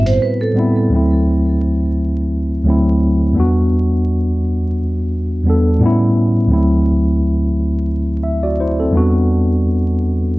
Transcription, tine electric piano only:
Already playing: A2 G3 B3 C4 E4 F#4
0.53 A2 G3 B3
0.57 C4 E4
0.89 D2 F#3 A3
0.94 C4 E4
2.64 D2 F#3 A3
2.68 C4 E4
3.33 E2 G3 B3
3.38 D4 F#4
5.44 E2 G3 B3
5.48 D4 A4
5.79 A2 G3 B3
5.84 C#4 E4
6.47 D2 F#3 A3
6.52 C4 E4
8.23 E5
8.43 F#4 D5
8.60 E4 C5
8.80 C4 A4
8.91 E2 G3 B3
8.96 D4 F#4

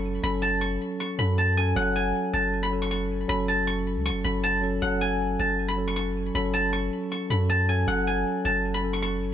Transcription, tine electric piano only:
Already playing: F#3 C#4 A4
0.23 F#3 C#4 A4
1.17 F#3 C#4 A4
1.56 F#3 C#4 A4
1.75 F#3 C#4 A4
2.33 F#3 C#4 A4
2.71 F#3 C#4 A4
3.28 F#3 C#4 A4
4.24 F#3 C#4 A4
4.61 F#3 C#4 A4
4.82 F#3 C#4 A4
5.39 F#3 C#4 A4
5.76 F#3 C#4 A4
6.35 F#3 C#4 A4
7.29 F#3 C#4 A4
7.68 F#3 C#4 A4
7.87 F#3 C#4 A4
8.44 F#3 C#4 A4
8.82 F#3 C#4 A4

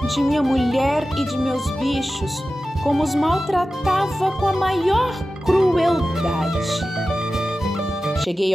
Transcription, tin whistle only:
0.02 D6
0.16 B5
0.30 A5
0.44 G5
0.57 F#5
0.71 A5
0.84 A5
1.11 E6
1.26 E6
1.30 D6
1.54 C6
1.67 D6
1.77 A5
1.81 B5
1.94 G5
2.09 B5
2.21 A5
2.37 C6
2.49 B5
2.64 A5
2.76 A5
2.91 G5
3.03 F#5 A5
3.31 E6
3.73 C6
3.84 D6
4.00 B5
4.12 A5
4.27 C6
4.40 D6
4.54 B5
4.66 B5
4.81 A5
4.93 G5
5.46 A5
5.60 B5
5.73 C6
5.88 E6
5.99 C6
6.15 E6
6.20 D6
6.41 E6
6.53 D6
6.67 D6
6.79 F#6
7.07 D6
7.32 D6
7.60 B5
7.75 D6 E6
8.02 D6
8.15 E6

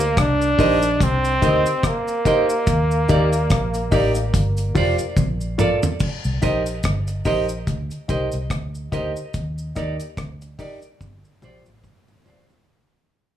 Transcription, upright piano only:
0.59 D#4 G4 A#4 C5
1.42 D#4 G4 A#4 C5
2.25 D#4 G4 A#4 C5
3.08 D#4 G4 A#4 D5
3.91 D#4 G4 A#4 D5
4.75 F4 G4 C5 D5
5.58 F4 A4 A#4 D5
6.42 D#4 G4 A#4 C5
7.25 D#4 G4 A#4 C5
8.08 D#4 G4 A#4 C5
8.92 D#4 G4 A#4 C5
9.75 D#4 G4 A#4 D5
10.58 D#4 G4 A#4 D5
11.42 F4 G4 C5 D5
12.25 F4 G4 C5 D5
12.50 C5 D5

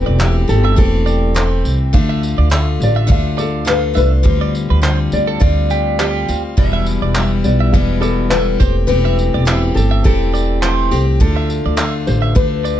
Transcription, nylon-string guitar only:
Already playing: B4
0.04 A4
0.49 A4
0.78 A4
1.94 E5
2.83 D5
3.12 E5
3.39 A4
3.69 B4
3.97 B4
4.26 C5
5.13 D5
5.40 D5
6.59 E5
7.45 D5
7.73 E5
8.01 A4
8.30 B4
8.59 C5
8.87 B4
9.75 A4
10.05 A4
11.21 A4
12.07 C5
12.36 B4

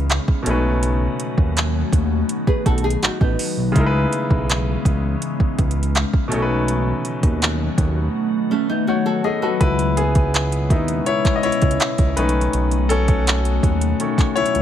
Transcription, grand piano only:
Already playing: C#3 G#3 D#4 E4 B4
0.43 B2 A3
0.47 C#4 D#4 B4
3.72 C#3 G#3
3.76 D#4 E4 A#4
3.86 B4
6.28 B2 A3 C#4
6.34 D#4 A4
6.42 B4
8.88 C#5 F#5
9.25 A4 D#5
9.43 F#4 B4
9.61 E4 B4
9.97 B3 G#4
10.71 B3 D#4 E4
11.06 E4 C#5
11.36 D#5
11.43 E4 C#5
12.17 D#3 A3 C#4 D#4 B4
12.89 C#4 A4
14.00 D#3 A3 C#4
14.36 E4 C#5

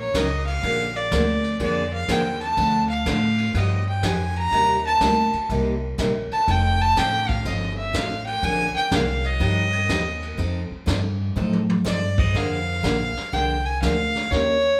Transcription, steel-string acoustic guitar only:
0.14 D#3 F#3 C#4 D#4 A#4
0.63 D3 F3 A#3 D4 G#4
1.12 D3 F3 A#3 D4 G#4
1.60 D3 F3 A#3 D4 G#4
2.09 D3 F3 A#3 D4 G#4
2.57 D3 F3 C4 D4 A4
3.06 D3 F3 C4 D4 A4
3.55 F3 B3 D#4 G4
4.03 F3 B3 D#4 G4
4.53 C3 G3 A#3 D#4 G4
5.02 C3 G3 A#3 D#4 G4
5.50 C3 G3 A#3 D#4 G4
5.98 C3 G3 A#3 D#4 G4
6.48 F3 C4 D#4 A4
6.96 F3 C4 D#4 A4
7.45 F3 C4 D#4 A4
7.93 F3 C4 D#4 A4
8.43 D3 F3 A#3 D4 G#4
8.91 D3 F3 A#3 D4 G#4
9.40 F3 B3 D#4 G4
9.89 F3 B3 D#4 G4
10.38 F3 C4 D#4 A4
10.86 F3 C4 D#4 A4
11.36 F3 C4 D#4 A4
11.84 F3 C4 D#4 A4
12.34 D3 F3 A#3 D4 G#4
12.83 D3 F3 A#3 D4 G#4
13.32 D3 F3 A#3 D4 G#4
13.82 D3 F3 A#3 D4 G#4
14.31 D#3 A#3 C#4 G4 A#4

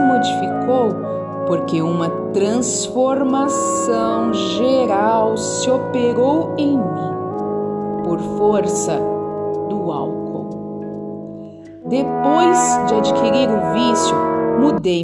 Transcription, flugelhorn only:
Already playing: F#5
0.52 D#5
1.04 C#5
3.07 C#5
4.09 D#5
4.57 C#5
5.10 B4
6.74 F#4
7.31 G#4
11.84 B4
13.98 C#5
14.49 D#5

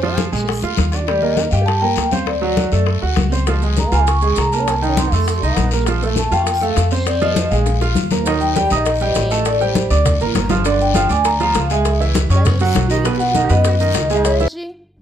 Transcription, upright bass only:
Already playing: F2
0.32 A#1
0.62 D2
0.78 D#2
1.52 G2
1.97 D2
2.72 F#2
3.03 D2
3.17 C#2
3.92 C#2
4.37 C2
5.12 F2
5.42 C2
5.57 A#1
6.31 F2
6.77 F2
7.51 A#1
7.96 D#2
8.71 A#1
9.16 A1
9.91 D2
10.20 G#1
10.35 G1
11.10 D2
11.55 C#2
12.29 F#2
12.75 B1
13.50 F#2
13.94 C#2

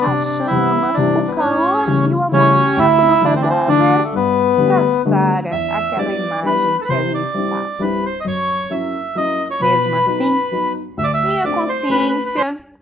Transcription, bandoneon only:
0.01 D4
0.25 D4
0.47 E4
0.94 D4
1.27 B3
1.39 C#4
2.33 C#4
2.79 E4
3.25 D4
3.36 C4
3.42 D4
3.50 C4
3.69 D4
4.04 A3
4.16 B3
5.52 E5
5.99 D5
6.46 B4
6.78 A4 B4
6.84 B4
6.89 C5
7.15 D5
7.82 B4
8.06 C5
8.20 D#5
8.28 C#5
8.71 E5
9.17 D#5
9.51 C#5
9.62 B4
10.08 B4
10.98 E5
11.04 D5
11.14 E5
11.45 D5
11.69 C5
11.91 B4
11.99 B4
12.09 B4
12.25 B4
12.37 C5

